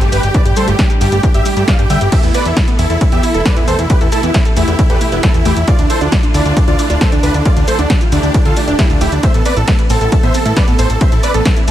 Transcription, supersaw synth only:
0.01 G4
0.12 G4 B4
0.23 G4
0.35 B4 D5
0.46 G4
0.57 A4 C5
0.68 G4
0.79 G4
1.01 G4
1.12 G4
1.23 G4
1.35 G4 E5
1.45 G4
1.57 G4
1.68 D5 F5
1.79 G4
1.90 E5 G5
2.01 G4
2.12 G4 E5
2.23 E4
2.34 B4 D5
2.46 E4
2.57 E4
2.79 E4
2.90 E4
3.01 E4
3.12 G4 E5
3.23 E4
3.34 E4
3.45 B4 D5
3.57 E4
3.68 A4 C5
3.79 E4
3.90 G4 B4
4.01 E4
4.12 E4 A4
4.23 E4
4.34 E4
4.57 E4
4.68 E4
4.79 E4
4.90 G4 B4
5.01 E4
5.12 E4
5.23 E4 A4
5.34 E4
5.45 E4 G4
5.57 E4
5.68 F4 D5
5.79 D4
5.90 A4 C5
6.01 D4
6.12 D4
6.34 D4
6.45 D4
6.56 D4
6.68 F4 D5
6.79 D4
6.90 D4
7.01 A4 C5
7.12 D4
7.23 D4 B4
7.34 D4
7.45 F4 D5
7.57 D4
7.68 A4 C5
7.79 D4
7.90 D4
8.12 D4
8.23 D4
8.34 D4
8.46 F4 A4
8.57 D4
8.68 D4
8.79 E4 G4
8.90 D4
9.01 E4 G4
9.12 D4
9.23 C5 E5
9.35 A4
9.46 B4 D5
9.57 A4
9.68 A4
9.90 A4
10.01 A4
10.12 A4
10.23 C5 E5
10.34 A4
10.46 A4
10.57 B4 D5
10.68 A4
10.79 A4 C5
10.90 A4
11.01 C5 E5
11.12 A4
11.23 B4 D5
11.34 A4
11.46 A4
11.68 A4

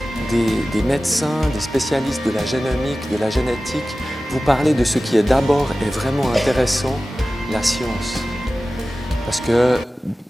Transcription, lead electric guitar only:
0.05 C5
0.12 C5
0.22 C5
0.29 C5
0.36 C5
0.44 C5
0.52 C5
0.60 C5
0.68 C5
1.44 A#4
1.51 A#4
1.58 A#4
1.66 A#4
1.74 A#4
1.81 A#4
1.89 A#4
1.95 A#4
2.07 D5
2.39 D5
2.47 D5
2.54 D5
2.61 D5
2.68 D5
2.77 D5
2.84 D5
2.92 D5
3.36 C5
3.43 C5
3.51 C5
3.59 C5
3.67 C5
3.74 C5
3.82 C5
3.91 C5
3.98 C5
4.04 C5
4.13 C5
4.21 C5
4.29 C5
4.35 C5
4.44 C5
4.52 C5
5.30 A#4
5.37 A#4
5.44 A#4
5.53 A#4
5.59 A#4
5.66 A#4
5.74 A#4
5.80 A#4
5.92 D5
6.25 D5
6.32 D5
6.41 D5
6.47 D5
6.54 D5
6.62 D5
6.69 D5
6.77 D5
7.20 C5
7.28 C5
7.35 C5
7.44 C5
7.52 C5
7.59 C5
7.67 C5
7.75 C5
7.81 C5
7.90 C5
7.98 C5
8.05 C5
8.14 C5
8.21 C5
8.28 C5
8.36 C5
9.15 A#4
9.23 A#4
9.31 A#4
9.39 A#4
9.47 A#4
9.54 A#4
9.63 A#4
9.71 A#4
9.76 D5

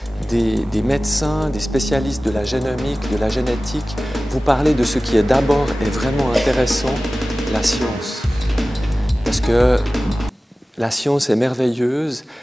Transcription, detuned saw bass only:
0.06 G#1
0.91 G#1
1.42 F#1
1.93 B1
2.78 G#1
3.64 G#1
4.15 G#1
5.00 G#1
5.51 G#1
6.36 G#1
6.87 G#1
7.73 B1
8.24 G#1
9.09 G#1
9.60 G#1

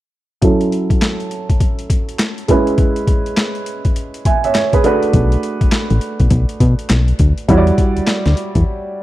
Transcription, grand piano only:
0.42 F#3 C#4 E4 A4
2.48 G#3 C#4 E4 B4
4.26 E5 G#5
4.45 C#5 E5
4.55 C#5
4.74 G#4 B4
4.84 A3 D4 F#4 B4
7.48 G3 E4 F#4 C#5
7.57 D5

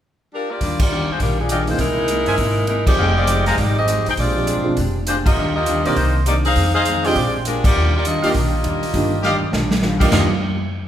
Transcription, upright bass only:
0.61 D#2
1.10 muted upright bass stroke
1.20 A#1
1.79 C2
2.27 G2
2.38 G#1
2.97 F1
3.58 G#1
4.07 A1
4.17 A#1
4.57 C2
4.67 B1
4.77 F1
5.37 D#2
5.86 B1
5.96 C2
6.56 F2
7.16 A#1
7.76 D#2
8.24 muted upright bass stroke
8.35 A#1
8.65 E2
8.94 G1
9.42 muted upright bass stroke
9.53 A#1
10.12 D#2

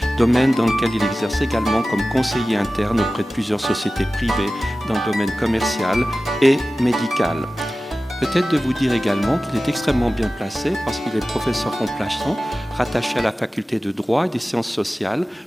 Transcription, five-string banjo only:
0.35 A3 D4
1.01 A3 D4
1.66 A3 D4
2.32 A3 D4
2.98 G3 B3 D4
3.64 G3 B3 D4
4.29 G3 B3 D4
4.95 G3 B3 D4
5.61 A3 D4
6.27 A3 D4
6.93 A3 D4
7.59 A3 D4
7.91 E4
8.24 G3
8.42 G4
8.57 G3
8.75 E4
8.90 G4
9.08 G3
9.23 E4
9.56 G3
9.75 G4
9.90 G3
10.08 E4
10.22 G4
10.41 G3
10.55 D4
10.74 D4
10.88 A3
11.06 D4
11.21 G3
11.29 A3
11.39 D4
11.54 D4
11.72 A3
11.87 D3
12.06 A3
12.20 D4
12.38 A3
12.52 D4
12.71 D4
12.85 A3
13.04 D4
13.18 D3

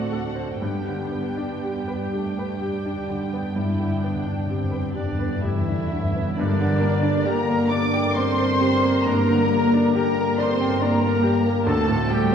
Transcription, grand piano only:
Already playing: D2 A2 C4 D4
0.12 A4
0.35 C5
0.62 G2
0.88 D3
1.11 B3
1.37 D4
1.63 G4
1.88 B4
2.12 G4
2.39 B4
2.62 G4
2.85 D4
3.10 D3
3.33 B3
3.56 G2
3.80 D3
4.04 B3
4.26 D4
4.50 G4
4.71 B4
4.94 G4
5.19 B4
5.42 G4
5.68 D4
5.92 D3
6.16 B3
6.39 G2
6.60 D3
6.80 A#3
7.02 D4
7.25 G4
7.49 A#4
7.72 D5
7.93 G5
8.16 D5
8.39 A#4
8.60 G4
8.84 A#3
9.06 G2
9.30 D3
9.53 A#3
9.74 D4
9.95 G4
10.19 A#4
10.38 D5
10.61 G5
10.81 D5
11.00 A#4
11.23 G4
11.46 A#3
11.66 D2
11.88 A2
12.10 A3
12.32 C4

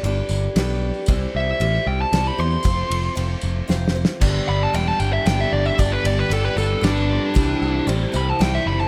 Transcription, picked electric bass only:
0.03 G1
0.29 G1
0.56 B1
1.08 C2
1.35 C2
1.60 A1
1.87 C2
2.12 C2
2.39 E2
2.65 F1
2.90 F1
3.17 F1
3.43 F1
3.69 F1
4.21 G1
4.49 G1
4.74 E1
5.00 G1
5.26 G1
5.53 G1
5.79 G1
6.04 G1
6.30 G1
6.56 G1
6.82 G1
7.36 C2
7.62 C2
7.87 A1
8.14 C2
8.40 C2
8.66 F#1

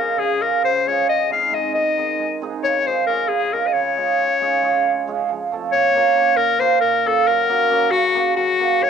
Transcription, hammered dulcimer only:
Already playing: C#3 G#3 C#4 F4 G#4
0.16 C#3
0.40 G#3 C#4 F4 G#4
0.63 C#3
0.86 G#3 C#4 F4 G#4
1.08 G#3
1.30 G#3 C4 D#4 G#4
1.51 G#3 C4 D#4 G#4
1.73 D#3
1.97 G#3 C4 D#4 G#4
2.19 G#3
2.42 G#3 C4 D#4 G#4
2.64 C#3
2.86 G#3 C#4 F4 G#4
3.08 G#3 C#4 F4 G#4
3.29 C#3
3.52 G#3 C#4 F4 G#4
3.74 C#3
3.97 G#3 C#4 F4 G#4
4.20 C#3
4.41 G#3 C#4 F4 G#4
4.62 G#3 C#4 F4 G#4
4.84 C#3
5.07 G#3 C#4 F4 G#4
5.29 F3
5.52 A3 C4 F4 A4
5.73 A#2
5.95 A#3 C#4 F4 A#4
6.15 A#3 C#4 F4 A#4
6.37 A#2
6.60 A#3 C#4 F4 A#4
6.82 A#2
7.05 A#3 C#4 F4 A#4
7.27 F#3
7.49 A#3 C#4 F#4 A#4
7.70 A#3 C#4 F#4 A#4
7.91 C#3
8.15 A#3 C#4 F#4 A#4
8.36 F#3
8.59 A#3 C#4 F#4 A#4
8.81 D#3

